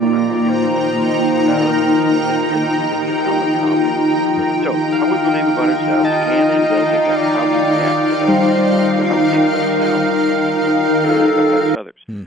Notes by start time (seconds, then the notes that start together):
Already playing: A#3 D#4 F4 D5 G5 A#5
0.49 C5
1.60 A#4
3.26 G4
4.38 A#4
4.92 D#4 F5
5.14 F5
6.04 D#5 A5
7.15 D5
8.26 G3 C5
9.36 A#4
11.05 A4
11.61 A#4